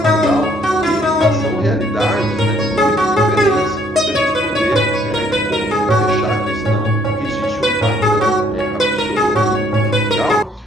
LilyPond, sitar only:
\new Staff \with { instrumentName = "Sitar" } { \time 3/4 \tempo 4 = 155 << { r4 cis''8 r4. | cis''8 cis''8 r8 cis''8 r8 cis''8 | r8 cis''8 r2 | cis''8 cis''8 r2 |
r8 cis''8 r2 | r8 cis''8 cis''8 cis''8 cis''8 cis''8 | cis''8 cis''8 cis''8 r4. | r4 cis''8 r4. |
r8 cis''8 cis''8 r4. | } \\ { dis'8 cis'8 r8 fis'8 e'8 dis'8 | cis'4. r8 b'4 | ais'4 gis'8 fis'8 gis'8 fis'8~ | fis'8 r8 dis''8 cis''8 b'8 cis''8 |
b'4 ais'8 b'8 ais'8 gis'8 | fis'4. r4. | r4. b'8 ais'8 gis'8 | fis'8 r4 b'8 ais'8 gis'8 |
fis'8 r4 b'8 ais'8 gis'8 | } >> }